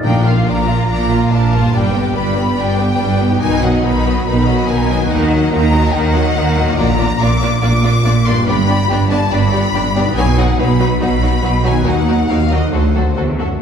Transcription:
Already playing: harp A#2 D4 F4
0.00 viola section F3 D4, harp A#4, violin section A#4 G5
0.04 double bass section A#1, cello section A#2, timpani A#2, violin section D5
0.25 viola section A#3 F4, violin section F4 F5
0.46 double bass section A#1, cello section A#2, viola section F3 D4, violin section A#4 D5 A#5
0.67 viola section A#3 F4, violin section F4 F5
0.88 double bass section A#1, cello section A#2, viola section F3 D4, violin section A#4 D5 A#5
1.09 viola section A#3 F4, violin section F4 F5
1.31 double bass section A#1, cello section A#2, viola section F3 D4, violin section A#4 D5 A5
1.52 harp G2, viola section A#3 F4, violin section F4 F5
1.59 harp D4
1.64 harp G4
1.69 harp B4
1.73 double bass section G1, cello section G2, viola section G3 D4, violin section B4 D5 G5
1.94 viola section B3, violin section G4 B4
2.14 double bass section G1, cello section G2, viola section G3 D4, violin section B4 D5 B5
2.36 viola section B3, violin section G4 B4
2.56 double bass section G1, cello section G2, viola section G3 D4, violin section B4 D5 G5
2.77 viola section B3, violin section G4 B4
2.98 double bass section G1, cello section G2, viola section G3 D4, violin section B4 D5
3.20 viola section B3, violin section G4 B4
3.24 harp B2
3.28 harp D#4
3.33 harp F#4
3.37 harp B4
3.41 double bass section B1, cello section B2, viola section D#3 D#4, violin section D#4 B4 G#5
3.61 viola section F#3 B3, violin section F#4 D#5 F#5
3.84 double bass section B1, cello section B2, viola section D#3 D#4, violin section D#4 B4 B5
4.05 viola section F#3 B3, violin section F#4 D#5
4.25 double bass section B1, cello section B2, viola section D#3 D#4, violin section D#4 B4 B5
4.47 viola section F#3 B3, violin section F#4 D#5
4.67 double bass section B1, cello section B2, viola section D#3 D#4, violin section D#4 B4 G#5
4.90 harp D#3, viola section F#3 B3, violin section F#4 D#5
4.97 harp D#4
5.01 harp F#4
5.06 violin section D#4 A#4 F#5, harp A#4
5.10 double bass section D#2, cello section D#3, viola section A#3 D#4
5.31 viola section F#3 A#3, violin section F#4 D#5
5.51 double bass section D#2, cello section D#3, viola section A#3 D#4, violin section D#4 A#4 A#5
5.72 viola section F#3 A#3, violin section F#4 D#5
5.94 double bass section D#2, cello section D#3, viola section A#3 D#4, violin section D#4 A#4 F#5
6.15 viola section F#3 A#3, violin section F#4 D#5
6.36 double bass section D#2, cello section D#3, viola section A#3 D#4, violin section D#4 A#4
6.57 harp A#2, viola section F#3 A#3, violin section F#4 D#5
6.65 harp D4
6.69 harp F4
6.74 harp A#4, violin section D5
6.78 double bass section A#1, timpani A#2, cello section A#2, viola section A#3 D4, violin section F4 A#5
6.99 viola section A#3 D4, violin section F4 D5
7.21 double bass section A#1, cello section A#2, viola section A#3 D4, violin section F4 D5 D6
7.42 viola section A#3 D4, violin section F4 D5
7.62 double bass section A#1, cello section A#2, viola section A#3 D4, violin section F4 D5 D6
7.83 viola section A#3 D4, violin section F4 D5
8.04 double bass section A#1, cello section A#2, viola section A#3 D4, violin section F4 D5
8.26 harp G2, viola section A#3 D4, violin section F4 D5 C6
8.34 harp D4
8.38 harp G4
8.43 viola section B3 D4, harp B4, violin section B5
8.48 double bass section G1, cello section G2, violin section G4 D5
8.68 viola section B3 D4, violin section G4 D5
8.89 double bass section G1, cello section G2, viola section B3 D4, violin section G4 D5
9.11 viola section B3 D4, violin section G4 D5 A5
9.32 double bass section G1, cello section G2, viola section B3 D4, violin section G4 D5 B5
9.51 viola section B3 D4, violin section G4 D5
9.74 double bass section G1, cello section G2, viola section B3 D4, violin section G4 D5
9.95 harp B2, viola section B3 D4, violin section G4 D5
10.03 harp D#4
10.07 harp F#4
10.12 harp B4
10.17 double bass section B1, cello section B2, viola section F#3 D#4, violin section F#4 B4 G#5
10.37 viola section F#3 D#4, violin section F#4 B4 F#5
10.58 double bass section B1, cello section B2, viola section F#3 D#4, violin section F#4 B4 B5
10.79 viola section F#3 D#4, violin section F#4 B4
11.01 double bass section B1, cello section B2, viola section F#3 D#4, violin section F#4 B4 B5
11.21 viola section F#3 D#4, violin section F#4 B4
11.42 double bass section B1, cello section B2, viola section F#3 D#4, violin section F#4 B4
11.63 viola section F#3 D#4, violin section F#4 B4 G#5
11.68 harp D#3
11.72 harp D#4
11.77 harp F#4
11.81 violin section F#4 A#4, harp A#4
11.86 cello section D#2, double bass section D#2, viola section F#3 D#4, violin section F#5
12.07 viola section F#3 D#4, violin section F#4 A#4
12.29 cello section D#2, double bass section D#2, viola section F#3 D#4, violin section F#4 A#4 F5
12.50 viola section F#3 D#4, violin section F#4 A#4 D#5
12.55 harp D3
12.60 harp C4
12.64 harp F#4
12.69 cello section D2, viola section F#3 F#4, harp C5, violin section C5
12.73 double bass section D2, violin section F#4 A4
12.95 viola section F#3 F#4, violin section F#4 A4
13.16 double bass section D2, cello section E2, viola section F#3 F#4, violin section F#4 A4
13.38 cello section F#2, viola section F#3 F#4, violin section F#4 A4

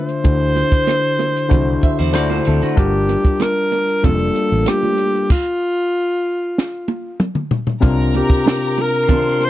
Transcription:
Already playing: tine electric piano D3 D4 F4 C5 E5, alto saxophone C5
0.09 closed hi-hat
0.24 fingered electric bass D2, tine electric piano D3 D4 E4 F#4 C5, kick, closed hi-hat
0.56 closed hi-hat, muted conga
0.72 kick, closed hi-hat
0.87 cross-stick, closed hi-hat, high conga
1.19 closed hi-hat, muted conga
1.36 closed hi-hat
1.48 fingered electric bass C2, tine electric piano D3 D4 E4 F#4 C5, kick, closed hi-hat, low conga
1.83 clean electric guitar E5, kick, closed hi-hat
1.99 fingered electric bass E2, clean electric guitar E4 C5, closed hi-hat
2.13 fingered electric bass D2, tine electric piano D3 D4 E4 F#4 C5, clean electric guitar F#4 D5, cross-stick, closed hi-hat, high conga
2.30 clean electric guitar E4 C5, high conga
2.45 fingered electric bass D2, clean electric guitar C4 A4, closed hi-hat
2.62 fingered electric bass D3, clean electric guitar A3 F#4, closed hi-hat
2.76 fingered electric bass G1, tine electric piano G3 D4 F4 A#4 A5, alto saxophone G4, kick, closed hi-hat
3.09 closed hi-hat, muted conga
3.25 kick, closed hi-hat
3.40 alto saxophone A#4, cross-stick, closed hi-hat, high conga
3.72 closed hi-hat, muted conga
3.88 closed hi-hat
4.03 fingered electric bass F1, tine electric piano G3 A#3 D4 F4 A4, alto saxophone A4, kick, closed hi-hat, low conga
4.19 closed hi-hat
4.35 closed hi-hat, muted conga
4.52 fingered electric bass A1, closed hi-hat
4.66 alto saxophone G4, cross-stick, closed hi-hat, high conga
4.83 closed hi-hat, high conga
4.98 closed hi-hat
5.15 closed hi-hat
5.30 alto saxophone F4, kick, crash
6.58 snare
6.88 high tom
7.20 mid tom
7.35 mid tom
7.51 floor tom
7.67 floor tom
7.80 fingered electric bass C2, tine electric piano C3 C4 D4 F4 A#4, violin section A#4 A#5, kick, closed hi-hat
8.14 alto saxophone G4, closed hi-hat, muted conga
8.30 kick, closed hi-hat
8.46 snare, high conga
8.78 alto saxophone A#4, closed hi-hat, muted conga
8.94 closed hi-hat
9.08 tine electric piano C3 C4 D4 F4 A5, violin section C5 C6, kick, closed hi-hat, low conga
9.24 closed hi-hat
9.40 closed hi-hat, muted conga
9.45 alto saxophone C5

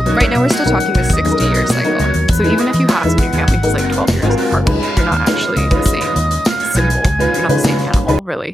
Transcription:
Already playing: fingered electric bass B1, oboe D#5
0.05 grand piano F#3 B3 C#4 D#4 A#4, clean electric guitar A#3 D#4 F#4 C#5, closed hi-hat
0.20 clean electric guitar A#3 D#4 F#4 C#5, oboe E5, kick, closed hi-hat
0.35 fingered electric bass B2, muted clean electric guitar stroke, closed hi-hat
0.50 clean electric guitar A#3 D#4 F#4 D#5, oboe F#5, snare, tambourine
0.65 fingered electric bass B1, grand piano F#3 B3 C#4 D#4 A#4, muted clean electric guitar stroke, closed hi-hat
0.80 muted clean electric guitar stroke, closed hi-hat
0.95 fingered electric bass B1, clean electric guitar A#3 D#4 F#4 C#5, kick, closed hi-hat
1.10 fingered electric bass D#2, oboe D#5, muted clean electric guitar stroke, kick, closed hi-hat
1.24 grand piano F#3 B3 C#4 D#4 G#4, muted clean electric guitar stroke, closed hi-hat
1.31 grand piano A#4
1.40 fingered electric bass B1, clean electric guitar A#3 D#4 F#4 C#5, closed hi-hat
1.54 clean electric guitar A#3 D#4 F#4 D#5, closed hi-hat
1.69 fingered electric bass B2, oboe C#5, muted clean electric guitar stroke, snare, tambourine
1.83 grand piano F#3 B3 C#4 D#4 A#4, clean electric guitar A#3 D#4 F#4 D#5, closed hi-hat
1.98 fingered electric bass C#2, clean electric guitar A#3 D#4 F#4 C#5, closed hi-hat
2.13 fingered electric bass D#2, muted clean electric guitar stroke, closed hi-hat
2.28 fingered electric bass E2, oboe B4, muted clean electric guitar stroke, kick, closed hi-hat
2.43 grand piano G#3 B3 D#4 E4 B4, clean electric guitar B3 D#4 G#4 B4, closed hi-hat
2.58 clean electric guitar B3 D#4 G#4 B4, oboe D#5, closed hi-hat
2.73 fingered electric bass E3, muted clean electric guitar stroke, closed hi-hat
2.88 clean electric guitar B3 D#4 G#4 C#5, oboe E5, snare, tambourine
3.03 fingered electric bass E2, grand piano G#3 B3 D#4 E4 B4, muted clean electric guitar stroke, closed hi-hat
3.18 oboe F#5, muted clean electric guitar stroke, kick, closed hi-hat
3.33 fingered electric bass D#2, clean electric guitar B3 D#4 G#4 B4, closed hi-hat
3.48 fingered electric bass G#1, muted clean electric guitar stroke, kick, closed hi-hat
3.63 grand piano G#3 A#3 D#4 F#4 A#4, muted clean electric guitar stroke, closed hi-hat
3.70 grand piano C4
3.78 fingered electric bass F#1, clean electric guitar F#3 C4 F4 A#4, closed hi-hat
3.92 clean electric guitar F#3 C4 F4 C5, closed hi-hat
4.07 fingered electric bass F1, muted clean electric guitar stroke, snare, tambourine
4.22 fingered electric bass G#1, clean electric guitar F#3 C4 F4 C5, grand piano G#3 C4 F4 F#4 G#4, closed hi-hat
4.30 grand piano A#4
4.37 clean electric guitar F#3 C4 F4 A#4, open hi-hat
4.51 fingered electric bass F#1, muted clean electric guitar stroke, closed hi-hat
4.65 fingered electric bass C#2, grand piano G#3 C#4 D#4 F4 B4, muted clean electric guitar stroke, kick, crash
4.81 clean electric guitar G#3 D#4 F4 B4, closed hi-hat
4.97 clean electric guitar G#3 D#4 F4 B4, oboe F5, kick, closed hi-hat
5.11 fingered electric bass D#2, muted clean electric guitar stroke, closed hi-hat
5.26 grand piano G#3 C#4 D#4 F4 B4, clean electric guitar G#3 D#4 F4 C#5, snare, tambourine
5.41 muted clean electric guitar stroke, snare, closed hi-hat
5.56 fingered electric bass C#2, oboe D#5, muted clean electric guitar stroke, closed hi-hat
5.70 grand piano G#3 C#4 D#4 F4 B4, clean electric guitar G#3 D#4 F4 B4, kick, closed hi-hat
5.86 muted clean electric guitar stroke, kick, closed hi-hat
6.00 clean electric guitar G#3 D#4 F4 B4, closed hi-hat
6.16 fingered electric bass D#2, muted clean electric guitar stroke, closed hi-hat
6.30 muted clean electric guitar stroke, closed hi-hat
6.45 oboe F5, muted clean electric guitar stroke, snare, tambourine
6.60 clean electric guitar G#3 D#4 F4 C#5, closed hi-hat
6.74 fingered electric bass B1, clean electric guitar G#3 D#4 F4 B4, oboe G#5, closed hi-hat
6.90 muted clean electric guitar stroke, closed hi-hat
7.04 fingered electric bass C#2, muted clean electric guitar stroke, kick, closed hi-hat
7.18 grand piano G#3 C#4 D#4 F4 B4, clean electric guitar G#3 D#4 F4 B4, closed hi-hat
7.33 clean electric guitar G#3 D#4 F4 B4, closed hi-hat
7.48 fingered electric bass C#3, grand piano G#3 C#4 D#4 F4 B4, muted clean electric guitar stroke, closed hi-hat
7.63 fingered electric bass C#3, clean electric guitar G#3 D#4 F4 C#5, grand piano G#3 C#4 D#4 F4 B4, snare, tambourine
7.78 muted clean electric guitar stroke, snare, closed hi-hat
7.93 muted clean electric guitar stroke, kick, closed hi-hat
8.07 fingered electric bass C#2, grand piano G#3 C#4 D#4 F4 B4, clean electric guitar G#3 D#4 F4 B4, closed hi-hat

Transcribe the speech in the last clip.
Right now, we're still talking the 60 year cycle. So even if you have someone in your family who's like 12 years apart from you, you're not actually the same symbol. You're not the same animal, really.